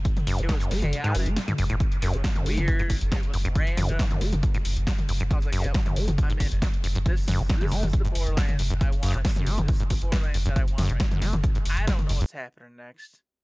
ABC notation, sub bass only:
X:1
M:4/4
L:1/16
Q:1/4=137
K:F#m
V:1 name="Sub bass" clef=bass
z2 F,,, F,,, z2 F,,, F,,, z2 F,,, F,,, z2 F,,, F,,, | z2 F,,, F,,, z2 F,,, F,,, z2 F,,, F,,, z2 F,,, F,,, | z2 F,,, F,,, z2 F,,, F,,, z2 F,,, F,,, z2 F,,, F,,, | z2 F,,, F,,, z2 F,,, F,,, z2 F,,, F,,, z2 F,,, F,,, |
z2 F,,, F,,, z2 F,,, F,,, z2 F,,, F,,, z2 F,,, F,,, | z2 F,,, F,,, z2 F,,, F,,, z2 F,,, F,,, z2 F,,, F,,, | z2 F,,, F,,, z2 F,,, F,,, z2 F,,, F,,, z2 F,,, F,,, |]